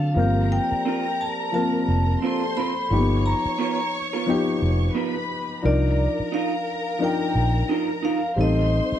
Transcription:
0.00 0.18 D3 loud
0.00 0.19 F#3 medium
0.00 0.16 C4 medium
0.00 0.19 D4 medium
0.00 0.19 G4 medium
0.00 0.14 A4 medium
0.00 0.18 A4 loud
0.00 0.54 F5 medium
0.00 0.14 A5 medium
0.14 0.58 G1 loud
0.14 1.20 F3 medium
0.14 1.21 A#3 medium
0.14 1.21 C4 medium
0.14 2.18 A#4 medium
0.14 1.22 A#4 medium
0.14 2.18 A#5 medium
0.19 2.56 G4 medium
0.44 2.77 C5 soft
0.52 1.22 G5 loud
0.64 2.95 D5 soft
0.72 muted fingered electric bass stroke medium
0.85 1.05 C4 medium
0.85 1.06 F4 medium
0.85 1.06 A#4 medium
1.21 1.53 A5 medium
1.52 2.57 F3 medium
1.52 2.58 A#3 medium
1.52 2.59 C4 medium
1.52 2.59 A#4 medium
1.52 2.59 A5 medium
1.88 2.15 F1 medium
2.22 2.42 C4 medium
2.22 2.43 F4 medium
2.22 3.22 A4 medium
2.22 2.43 A#4 medium
2.22 2.90 C5 medium
2.22 2.90 C6 medium
2.57 2.72 C4 medium
2.57 2.72 F4 medium
2.57 2.73 A#4 medium
2.57 3.27 B5 loud
2.90 3.32 G1 loud
2.90 3.95 F3 medium
2.90 2.98 A#3 medium
2.90 3.96 D#4 medium
2.90 3.96 G4 medium
2.90 4.92 C#5 medium
2.90 4.92 C#6 medium
2.98 3.99 B3 medium
3.26 3.89 A#5 loud
3.45 muted fingered electric bass stroke soft
3.58 3.78 B3 medium
3.58 3.79 F4 medium
3.58 3.79 A#4 medium
4.13 4.25 B3 soft
4.13 4.25 F4 medium
4.13 4.24 A#4 medium
4.26 5.31 F3 medium
4.26 5.32 B3 medium
4.26 5.32 D#4 medium
4.26 5.33 G4 loud
4.62 4.88 F1 medium
4.95 5.15 B3 medium
4.95 5.15 F4 medium
4.95 5.16 A#4 medium
4.95 5.62 B4 medium
4.95 5.62 B5 medium
5.62 6.06 C2 loud
5.62 6.68 F3 medium
5.62 6.68 D4 medium
5.62 6.69 D#4 medium
5.62 8.33 A#4 medium
5.62 6.69 A#4 medium
5.62 6.35 D5 medium
5.62 8.33 A#5 medium
6.20 muted fingered electric bass stroke soft
6.32 6.52 D#4 medium
6.32 6.53 F4 medium
6.32 6.53 A#4 medium
6.32 7.03 F5 medium
6.99 8.04 F3 medium
6.99 8.05 D4 medium
6.99 8.05 D#4 medium
6.99 8.06 A#4 medium
7.04 7.67 G5 medium
7.35 7.62 A#1 medium
7.69 7.89 D#4 medium
7.69 7.89 F4 medium
7.69 7.90 A#4 medium
8.03 8.18 D#4 medium
8.03 8.19 F4 medium
8.03 8.19 A#4 medium
8.03 8.39 F5 medium
8.36 8.80 A1 loud
8.36 8.99 G3 medium
8.36 8.99 C4 medium
8.36 8.99 D#4 medium
8.36 8.99 A4 medium
8.36 8.99 C5 medium
8.36 8.99 C6 medium
8.41 8.99 D#5 medium
8.92 muted fingered electric bass stroke soft

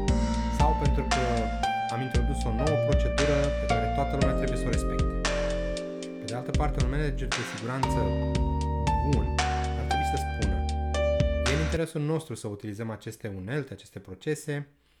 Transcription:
0.00 0.10 G3 loud
0.00 0.10 A#4 medium
0.00 0.10 G5 loud
0.00 0.63 A#5 loud
0.07 0.58 A#1 loud
0.07 1.81 A#2 medium
0.07 1.81 A3 medium
0.07 1.81 A#3 medium
0.07 1.82 C5 medium
0.07 1.82 D5 medium
0.07 kick loud
0.07 closed hi-hat medium
0.07 crash loud
0.34 closed hi-hat soft
0.60 1.39 A#1 loud
0.60 1.13 A5 loud
0.60 kick loud
0.60 closed hi-hat medium
0.85 kick medium
0.85 closed hi-hat medium
1.12 1.65 F5 medium
1.12 clap loud
1.12 closed hi-hat medium
1.37 1.62 A1 loud
1.37 closed hi-hat soft
1.63 2.63 G5 loud
1.63 closed hi-hat medium
1.89 closed hi-hat medium
2.15 2.69 A#1 loud
2.15 kick loud
2.15 closed hi-hat medium
2.41 closed hi-hat medium
2.59 2.66 D#5 medium
2.67 2.91 A#2 loud
2.67 3.15 D5 medium
2.67 closed hi-hat medium
2.92 4.18 A#1 loud
2.92 kick loud
3.18 3.72 D5 medium
3.18 clap loud
3.18 closed hi-hat medium
3.44 closed hi-hat medium
3.69 4.13 A#2 medium
3.69 4.13 A#3 medium
3.69 4.14 A4 medium
3.69 4.14 C5 medium
3.69 4.14 D5 medium
3.69 4.23 F5 medium
3.69 cross-stick medium
3.69 closed hi-hat medium
4.21 4.71 F1 loud
4.21 5.95 F3 medium
4.21 5.95 C4 medium
4.21 5.95 D#4 medium
4.21 5.95 G4 medium
4.21 5.95 A4 medium
4.21 5.95 C5 medium
4.21 5.29 D#5 loud
4.21 kick loud
4.21 closed hi-hat medium
4.48 closed hi-hat soft
4.73 5.73 F1 loud
4.73 kick loud
4.73 closed hi-hat medium
4.99 kick medium
4.99 closed hi-hat soft
5.25 7.28 D5 medium
5.25 clap loud
5.25 closed hi-hat medium
5.50 closed hi-hat soft
5.77 closed hi-hat medium
6.03 closed hi-hat soft
6.28 closed hi-hat medium
6.54 7.29 F1 loud
6.54 kick loud
6.54 closed hi-hat medium
6.80 kick medium
6.80 closed hi-hat medium
7.32 clap loud
7.32 closed hi-hat medium
7.58 closed hi-hat medium
7.83 8.33 D2 loud
7.83 9.57 D3 medium
7.83 9.57 C4 medium
7.83 9.57 F#4 medium
7.83 9.57 A#4 medium
7.83 9.58 D5 medium
7.83 8.90 A#5 loud
7.83 kick loud
7.83 cross-stick medium
7.83 closed hi-hat medium
8.35 8.85 D2 loud
8.35 kick loud
8.35 closed hi-hat medium
8.61 closed hi-hat soft
8.87 10.38 D2 loud
8.87 9.40 A5 loud
8.87 kick loud
8.87 closed hi-hat medium
9.13 kick medium
9.13 closed hi-hat medium
9.39 9.92 F#5 loud
9.39 clap loud
9.39 closed hi-hat medium
9.64 closed hi-hat soft
9.91 10.97 G5 loud
9.91 closed hi-hat medium
10.17 closed hi-hat medium
10.42 11.17 D2 loud
10.42 kick loud
10.42 closed hi-hat medium
10.69 closed hi-hat medium
10.94 11.77 D5 loud
10.94 closed hi-hat medium
11.20 11.77 D2 loud
11.20 kick loud
11.46 clap loud
11.46 closed hi-hat medium
11.72 closed hi-hat medium

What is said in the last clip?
Sau pentru că am introdus o nouă procedură pe care toată lumea trebuie să o respecte. Pe de altă parte, un manager de siguranță bun ar trebui să spună e în interesul nostru să utilizăm aceste unelte, aceste procese